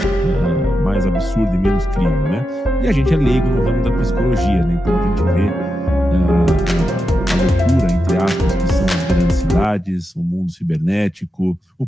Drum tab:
HH |----------------|----------------|----------------|----------------|
CP |----------------|----------------|----------------|----------------|
BD |----------------|----------------|----------------|----------------|

HH |xxxxxxx-xxxxxxx-|xxxxxxo-xxxxxxx-|
CP |--x-----x-------|--x-----x-------|
BD |o-----o---o-----|---o--o---o-o-o-|